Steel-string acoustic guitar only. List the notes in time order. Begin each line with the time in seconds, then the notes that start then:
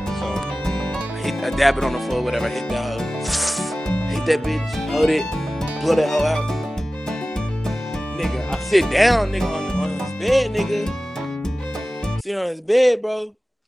Already playing: G2
0.06 D3 G3 B3 G4
0.36 D3
0.64 D3 G3 B3 G4
0.94 A2
1.23 E3 A3 C#4 E4
1.38 C#4 E4
1.52 E2
1.81 E3 A3 C#4 E4
2.10 D3
2.39 D3 A3 D4 F#4
2.70 A2
2.98 D3 A3 D4 F#4
3.28 D3
3.57 D3 A3 D4 F#4
3.86 F#2
4.15 B2
4.44 A2
4.73 E3 A3 C#4 E4
4.88 C#4 E4
5.03 E2
5.32 E3 A3 C#4 E4
5.61 D3
5.90 D3 A3 D4 F#4
6.04 D4 F#4
6.19 A2
6.48 D3 A3 D4 F#4
6.63 D4 F#4
6.78 D3
7.06 D3 A3 D4 F#4
7.21 D4 F#4
7.36 A2
7.64 D3 A3 D4 F#4
7.94 D3
8.22 D3 A3 D4 F#4
8.52 A2
8.81 D3 A3 D4 F#4
9.11 G2
9.40 D3 G3 B3 G4
9.70 F#2
9.99 G2
10.28 A2
10.57 E3 A3 C#4 E4
10.86 B2
11.16 C#3
11.45 D3
11.74 D3 A3 D4 F#4
12.04 A2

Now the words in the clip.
So I hit, I dab it on the floor, whatever. I hit that hoe, hit that bitch, hold it, blow that hoe out. Nigga, I sit down, nigga, on on his bed, nigga. Sit on his bed, bro,